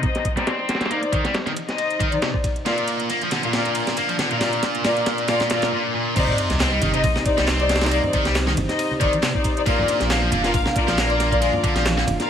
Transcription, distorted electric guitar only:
0.36 0.46 G3 medium
0.47 0.90 C4 medium
0.90 0.99 A#3 medium
1.13 1.24 D#3 medium
1.24 1.34 G3 medium
1.46 1.51 D#3 medium
2.00 2.11 D#3 medium
2.22 2.27 C3 medium
2.66 3.09 A#2 medium
3.10 3.21 A#3 medium
3.22 3.29 F3 medium
3.32 3.40 D3 medium
3.44 3.51 A#2 medium
3.54 3.96 A#2 medium
3.97 4.08 A#3 medium
4.08 4.16 F3 loud
4.19 4.28 D3 medium
4.31 4.38 A#2 medium
4.41 4.83 A#2 loud
4.84 5.27 A#2 loud
5.29 5.49 A#2 loud
5.51 5.71 A#2 loud
5.72 5.93 A#2 loud
5.95 6.15 A#2 loud
6.16 6.59 C3 loud
6.60 6.71 C4 medium
6.72 6.79 G3 loud
6.82 6.90 D#3 loud
6.94 7.01 C3 medium
7.38 7.47 G3 medium
7.48 7.91 C4 medium
7.91 8.00 A#3 loud
8.14 8.25 D#3 medium
8.26 8.35 G3 medium
8.47 8.52 D#3 medium
9.00 9.12 D#3 medium
9.22 9.28 C3 loud
9.66 10.09 A#2 loud
10.10 10.21 A#3 medium
10.22 10.29 F3 loud
10.32 10.41 D3 loud
10.44 10.51 A#2 medium
10.88 10.97 F3 medium
10.98 11.41 A#3 medium
11.41 11.50 G#3 loud
11.64 11.75 D3 medium
11.76 11.85 F3 medium
11.98 12.02 D3 medium

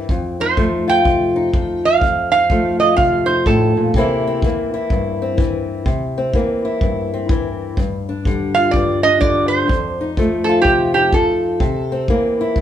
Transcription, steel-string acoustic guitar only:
0.00 0.40 C4 medium
0.10 2.00 F2 medium
0.40 1.35 D#4 medium
0.57 1.53 F3 medium
0.57 2.00 A3 medium
0.88 1.99 F4 medium
1.04 1.53 C3 medium
1.36 1.99 D#4 medium
1.54 2.00 F3 medium
2.01 3.91 F2 medium
2.33 3.27 D#4 medium
2.51 3.92 F3 medium
2.51 3.92 A3 medium
2.81 3.92 F4 medium
2.97 3.46 C3 medium
3.28 3.92 D#4 medium
3.46 3.77 A2 medium
3.77 3.94 A#2 medium
3.95 4.43 C3 medium
3.95 4.43 E3 medium
3.95 4.44 A#3 medium
3.95 4.27 C4 medium
3.95 4.73 E4 medium
4.27 5.21 C4 medium
4.44 5.36 E3 medium
4.44 5.85 A#3 medium
4.74 6.64 E4 medium
4.91 5.84 G2 medium
5.22 5.84 C4 medium
5.37 5.84 E3 medium
5.86 6.34 C3 medium
6.18 7.12 C4 medium
6.35 7.28 E3 medium
6.35 7.76 A#3 medium
6.65 7.78 E4 medium
6.82 7.75 G2 medium
7.14 7.76 C4 medium
7.30 7.75 E3 medium
7.78 8.73 G2 medium
8.09 9.04 D4 medium
8.26 9.20 D3 medium
8.26 9.70 G3 medium
8.56 9.67 F4 medium
8.74 9.67 G2 medium
9.05 9.68 D4 medium
9.21 9.69 D3 medium
9.68 11.58 F2 medium
10.01 10.96 D#4 medium
10.17 11.12 F3 medium
10.17 11.59 A3 medium
10.49 11.59 F4 medium
10.66 11.13 C3 medium
10.97 11.60 D#4 medium
11.14 11.59 F3 medium
11.60 12.08 C3 medium
11.92 12.62 C4 medium
12.10 12.62 E3 medium
12.10 12.62 A#3 medium
12.41 12.62 E4 medium
12.57 12.62 G2 medium

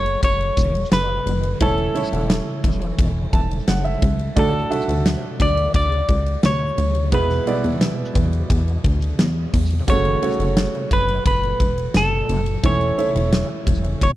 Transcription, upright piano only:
0.00 1.62 C#3 medium
0.00 1.61 A3 medium
0.00 1.61 C#4 medium
0.00 1.63 F#4 medium
0.00 1.61 A4 medium
0.00 1.61 C#5 medium
1.61 2.60 E3 medium
1.61 1.87 A3 medium
1.61 1.87 C#4 medium
1.61 1.87 E4 medium
1.61 1.88 A4 medium
1.61 1.88 C#5 medium
1.94 3.01 A3 medium
1.94 3.02 C#4 medium
1.94 3.02 E4 medium
1.94 3.02 A4 medium
1.94 3.02 C#5 medium
3.33 3.65 A5 medium
3.68 3.84 F#5 medium
3.84 4.33 E5 medium
4.36 5.36 A2 medium
4.36 4.63 A3 medium
4.36 4.63 D4 medium
4.36 4.63 F#4 medium
4.36 4.63 A4 medium
4.36 4.63 D5 medium
4.70 5.77 A3 medium
4.70 5.77 D4 medium
4.70 5.77 F#4 medium
4.70 5.77 A4 medium
4.70 5.78 E5 medium
7.12 8.12 B2 medium
7.12 7.39 G#3 medium
7.12 7.39 B3 medium
7.12 7.39 E4 medium
7.12 7.39 G#4 medium
7.12 7.39 B4 medium
7.46 8.53 G#3 medium
7.46 8.53 B3 medium
7.46 8.54 E4 medium
7.46 8.54 G#4 medium
7.46 8.54 D5 medium
9.87 10.87 C#3 medium
9.87 10.14 A3 medium
9.87 10.14 C#4 medium
9.87 10.14 F#4 medium
9.87 10.15 A4 medium
9.87 10.15 C#5 medium
10.22 11.29 A3 medium
10.22 11.29 C#4 medium
10.22 11.29 F#4 medium
10.22 11.29 A4 medium
10.22 11.29 C#5 medium
12.63 13.63 E3 medium
12.63 12.90 A3 medium
12.63 12.90 C#4 medium
12.63 12.90 E4 medium
12.63 12.90 A4 medium
12.63 12.91 C#5 medium
12.97 14.05 A3 medium
12.97 14.05 C#4 medium
12.97 14.05 E4 medium
12.97 14.05 A4 medium
12.97 14.05 C#5 medium

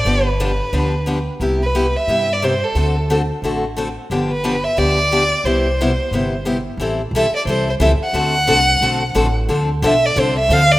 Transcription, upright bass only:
0.05 0.59 G1 medium
0.72 1.27 D2 medium
1.40 1.94 C2 medium
2.07 2.61 G2 medium
2.75 3.29 D2 medium
3.42 3.96 A1 medium
4.10 4.64 G1 medium
4.78 5.32 D2 medium
5.44 5.98 C2 medium
6.11 6.65 G1 medium
6.77 7.10 A1 medium
7.11 7.30 B1 medium
7.31 muted upright bass stroke soft
7.45 7.79 C2 medium
7.80 7.99 C#2 medium
8.00 muted upright bass stroke soft
8.13 8.46 D2 medium
8.48 8.80 C2 medium
8.81 9.14 B1 medium
9.15 9.47 A1 medium
9.49 9.81 D2 medium
9.82 10.14 B1 medium
10.16 10.48 C2 medium
10.49 10.79 D2 loud

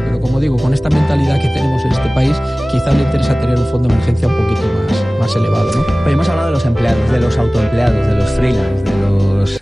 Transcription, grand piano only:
0.00 0.17 E4 medium
0.00 0.17 G4 medium
0.00 0.17 B4 medium
0.00 0.18 C5 medium
0.25 0.50 E4 soft
0.25 0.50 G4 soft
0.25 0.50 B4 soft
0.25 0.50 C5 medium
0.58 0.83 E4 medium
0.58 0.83 G4 soft
0.58 0.84 B4 medium
0.58 0.84 D5 medium
0.91 1.16 E4 soft
0.91 1.17 G4 soft
0.91 1.17 B4 soft
0.91 1.17 D5 soft
1.25 1.50 E4 soft
1.25 1.50 G4 soft
1.25 1.50 B4 soft
1.25 1.50 D5 medium
1.58 1.83 E4 soft
1.58 1.83 G4 soft
1.58 1.83 B4 soft
1.58 1.83 D5 medium
1.91 2.16 E4 soft
1.91 2.16 G4 soft
1.91 2.17 B4 soft
1.91 2.17 C5 soft
2.24 2.49 E4 soft
2.24 2.50 G4 soft
2.24 2.50 B4 soft
2.24 2.50 D5 soft
2.57 2.82 E4 soft
2.57 2.82 G4 soft
2.57 2.83 B4 soft
2.57 2.83 C5 soft
2.90 3.15 E4 soft
2.90 3.16 G4 soft
2.90 3.16 B4 soft
2.90 3.16 D5 medium
3.24 3.49 E4 soft
3.24 3.49 G4 soft
3.24 3.49 B4 soft
3.24 3.49 C5 soft
3.57 3.82 E4 medium
3.57 3.82 G4 medium
3.57 3.83 B4 medium
3.57 3.83 C5 medium
3.90 4.15 E4 medium
3.90 4.15 G4 medium
3.90 4.15 B4 medium
3.90 4.16 C5 medium
4.22 4.48 E4 soft
4.22 4.48 G4 soft
4.22 4.48 B4 soft
4.22 4.48 C5 medium
4.55 4.81 E4 soft
4.55 4.81 G4 soft
4.55 4.81 B4 soft
4.55 4.82 C5 medium
4.89 5.14 E4 soft
4.89 5.15 G4 soft
4.89 5.15 B4 soft
4.89 5.15 C5 soft
5.23 5.48 E4 soft
5.23 5.48 G4 soft
5.23 5.48 B4 soft
5.23 5.49 C5 medium
5.56 5.81 E4 soft
5.56 5.81 G4 soft
5.56 5.81 B4 soft
5.56 5.82 C5 medium
5.89 6.14 E4 soft
5.89 6.14 G4 soft
5.89 6.14 B4 soft
5.89 6.15 C5 soft
6.23 6.47 E4 medium
6.23 6.48 G4 soft
6.23 6.48 B4 medium
6.23 6.48 C5 medium
6.55 6.80 E4 soft
6.55 6.81 G4 soft
6.55 6.81 B4 soft
6.55 6.81 D5 soft
6.88 7.13 E4 soft
6.88 7.13 G4 soft
6.88 7.14 B4 soft
6.88 7.14 D5 soft
7.20 7.46 E4 soft
7.20 7.46 G4 soft
7.20 7.47 B4 soft
7.20 7.47 C5 soft
7.54 7.79 E4 soft
7.54 7.79 G4 soft
7.54 7.80 B4 soft
7.54 7.80 C5 medium
7.88 8.13 E4 soft
7.88 8.13 G4 medium
7.88 8.13 B4 medium
7.88 8.13 D5 medium
8.20 8.46 E4 soft
8.20 8.46 G4 soft
8.20 8.46 B4 soft
8.20 8.47 D5 medium
8.52 8.78 E4 medium
8.52 8.79 G4 medium
8.52 8.79 B4 soft
8.52 8.80 D5 medium
8.87 9.12 E4 medium
8.87 9.12 G4 soft
8.87 9.13 B4 soft
8.87 9.13 C5 medium
9.20 9.45 E4 medium
9.20 9.46 G4 soft
9.20 9.46 B4 medium
9.20 9.46 C5 medium
9.54 9.57 E4 medium

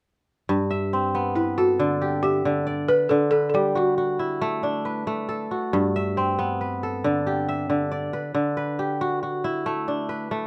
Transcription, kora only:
0.49 2.83 G2 medium
0.71 1.74 E5 medium
0.93 2.73 C4 medium
1.15 3.01 B3 medium
1.36 2.59 B4 medium
1.58 2.90 A4 medium
1.79 2.44 D3 medium
2.02 3.43 G4 medium
2.24 3.27 E5 medium
2.45 3.09 D3 medium
2.67 3.77 D5 medium
2.89 3.31 B4 medium
3.11 5.45 D3 medium
3.32 4.55 B4 medium
3.54 5.79 G3 medium
3.75 3.97 F#4 medium
3.98 5.44 F#4 medium
4.19 5.76 E4 medium
4.42 5.07 A3 medium
4.63 6.31 D4 medium
4.85 6.08 B4 medium
5.07 7.07 A3 medium
5.29 6.60 A4 medium
5.51 6.97 F#4 medium
5.73 8.07 G2 medium
5.96 6.99 E5 medium
6.17 7.97 C4 medium
6.39 8.25 B3 medium
6.61 7.84 B4 medium
6.83 8.15 A4 medium
7.04 7.68 D3 medium
7.27 8.68 G4 medium
7.49 8.52 E5 medium
7.70 8.33 D3 medium
7.92 9.02 D5 medium
8.13 8.57 B4 medium
8.35 10.46 D3 medium
8.57 9.80 B4 medium
8.79 10.20 G4 medium
9.01 9.22 F#4 medium
9.23 10.46 F#4 medium
9.44 10.46 E4 medium
9.66 10.31 A3 medium
9.88 10.46 D4 soft
10.09 10.46 B4 medium
10.31 10.46 A3 medium

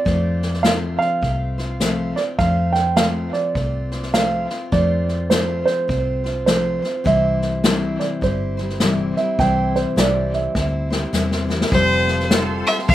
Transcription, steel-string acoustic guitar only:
0.05 0.63 F3 medium
0.05 0.63 A3 medium
0.05 0.65 C4 medium
0.05 0.65 F4 medium
0.05 0.66 C5 medium
0.64 1.23 F3 medium
0.64 1.20 A3 medium
0.64 1.22 C4 medium
0.64 1.23 F4 medium
0.64 1.24 C5 medium
1.22 1.58 A3 medium
1.22 1.59 C4 medium
1.22 1.58 F4 medium
1.22 1.57 C5 medium
1.58 1.81 C4 soft
1.58 1.81 F4 soft
1.58 1.81 C5 soft
1.81 2.17 F3 medium
1.81 2.17 A3 medium
1.81 2.17 C4 medium
1.81 2.17 F4 medium
1.81 2.16 C5 medium
2.17 2.39 C4 soft
2.17 2.40 F4 soft
2.17 2.39 C5 soft
2.39 2.96 F3 medium
2.39 2.97 A3 medium
2.39 2.98 C4 medium
2.39 2.98 F4 medium
2.39 2.99 C5 medium
2.98 3.56 F3 medium
2.98 3.54 A3 medium
2.98 3.56 C4 medium
2.98 3.57 F4 medium
2.98 3.59 C5 medium
3.55 3.91 A3 soft
3.55 3.92 C4 medium
3.55 3.93 F4 medium
3.55 3.91 C5 medium
3.92 4.15 C4 soft
3.92 4.15 F4 soft
3.92 4.14 C5 medium
4.15 4.50 F3 medium
4.15 4.51 A3 medium
4.15 4.51 C4 medium
4.15 4.51 F4 medium
4.15 4.49 C5 medium
4.50 4.72 C4 soft
4.50 4.72 F4 soft
4.50 4.73 C5 soft
4.72 5.29 F3 medium
4.72 5.30 A3 medium
4.72 5.32 C4 medium
4.72 5.31 F4 medium
4.72 5.33 C5 medium
5.30 5.89 F3 medium
5.30 5.87 A3 medium
5.30 5.89 C4 medium
5.30 5.89 F4 medium
5.30 5.91 C5 medium
5.88 6.24 A3 medium
5.88 6.25 C4 medium
5.88 6.24 F4 medium
5.88 6.23 C5 medium
6.24 6.47 C4 soft
6.24 6.47 F4 soft
6.24 6.47 C5 medium
6.47 6.83 F3 medium
6.47 6.83 A3 medium
6.47 6.83 C4 medium
6.47 6.82 F4 medium
6.47 6.81 C5 medium
6.82 7.04 C4 soft
6.82 7.05 F4 soft
6.82 7.05 C5 soft
7.04 7.62 C3 medium
7.04 7.63 E3 medium
7.04 7.64 G3 medium
7.04 7.65 C4 medium
7.04 7.64 E4 medium
7.04 7.66 C5 medium
7.64 8.22 C3 medium
7.64 8.23 E3 medium
7.64 8.21 G3 medium
7.64 8.23 C4 medium
7.64 8.23 E4 medium
7.64 8.24 C5 medium
8.21 8.57 G3 medium
8.21 8.58 C4 soft
8.21 8.58 E4 medium
8.21 8.56 C5 medium
8.57 8.81 G3 soft
8.57 8.81 C4 soft
8.57 8.81 E4 soft
8.57 8.80 C5 medium
8.81 9.16 C3 medium
8.81 9.17 E3 medium
8.81 9.17 G3 medium
8.81 9.17 C4 medium
8.81 9.18 E4 medium
8.81 9.16 C5 medium
9.17 9.39 G3 soft
9.17 9.39 C4 soft
9.17 9.39 E4 soft
9.17 9.39 C5 soft
9.39 9.95 C3 medium
9.39 9.96 E3 medium
9.39 9.96 G3 medium
9.39 9.96 C4 medium
9.39 9.97 E4 medium
9.39 9.97 C5 medium
9.96 10.55 C3 medium
9.96 10.56 E3 medium
9.96 10.54 G3 medium
9.96 10.55 C4 medium
9.96 10.56 E4 medium
9.96 10.56 C5 medium
10.55 10.91 G3 soft
10.55 10.91 C4 medium
10.55 10.90 E4 medium
10.55 10.89 C5 medium
10.90 11.12 G3 soft
10.90 11.13 C4 soft
10.90 11.13 E4 soft
10.90 11.13 C5 soft
11.13 11.49 C3 medium
11.13 11.49 E3 medium
11.13 11.49 G3 medium
11.13 11.50 C4 medium
11.13 11.48 E4 medium
11.13 11.47 C5 medium
11.48 11.71 G3 soft
11.48 11.71 C4 soft
11.48 11.72 E4 medium
11.48 11.72 C5 medium
11.71 12.30 F3 medium
11.71 12.29 G3 medium
11.71 12.30 C4 medium
11.71 12.31 G4 medium
11.71 12.31 A4 medium
12.29 12.88 G3 medium
12.29 12.89 C4 medium
12.29 12.89 G4 medium
12.29 12.89 A4 medium
12.88 12.94 F3 medium
12.88 12.94 G3 medium
12.88 12.94 C4 medium
12.88 12.94 G4 medium
12.88 12.94 A4 medium

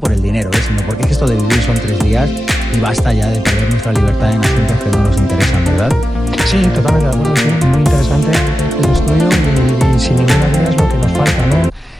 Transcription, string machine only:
0.05 3.92 A3 medium
0.05 5.87 C4 medium
0.05 1.98 D4 medium
0.05 3.92 F4 medium
0.05 3.92 C5 medium
2.00 5.87 G4 medium
3.95 5.89 E4 medium
5.91 7.84 A#3 medium
5.91 7.84 D4 medium
5.91 7.84 F4 medium
7.86 11.70 A3 medium
7.86 11.70 C4 medium
7.86 9.79 D4 medium
7.86 9.79 F4 medium
7.86 11.70 C5 medium
9.81 11.70 F4 medium
9.81 11.70 G4 medium

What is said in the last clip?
por el dinero, ¿eh? sino porque es que esto de vivir son tres días y basta ya de perder nuestra libertad en asuntos que no nos interesan, ¿verdad? Sí, totalmente de acuerdo, sí. Muy interesante el estudio y, y sin ninguna duda es lo que nos falta, ¿no?